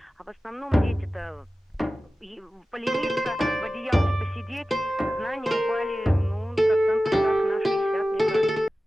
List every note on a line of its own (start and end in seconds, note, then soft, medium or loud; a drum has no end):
0.72 darbuka dum medium
0.72 frame drum medium
1.79 darbuka tek medium
1.79 frame drum medium
2.86 2.94 C5 medium
2.86 darbuka ka soft
2.94 3.03 C5 medium
3.03 3.09 C5 medium
3.10 3.16 C5 medium
3.17 3.25 C5 medium
3.26 4.31 C5 medium
3.39 3.92 D5 medium
3.39 darbuka tek medium
3.39 frame drum medium
3.92 4.91 D5 medium
3.92 darbuka dum medium
3.92 frame drum medium
4.47 darbuka ka soft
4.71 5.46 C5 medium
4.99 darbuka tek medium
4.99 frame drum medium
5.46 6.52 C5 medium
5.51 6.64 A#4 medium
6.06 darbuka dum medium
6.06 frame drum medium
6.58 7.05 A4 medium
7.06 8.19 A4 medium
7.12 7.64 G4 medium
7.12 darbuka tek medium
7.12 frame drum medium
7.65 8.68 G4 medium
8.20 8.28 A4 medium
8.20 darbuka ka soft
8.28 8.34 A4 medium
8.34 8.43 A4 medium
8.43 8.48 A4 medium
8.48 8.56 A4 medium
8.56 8.68 A4 medium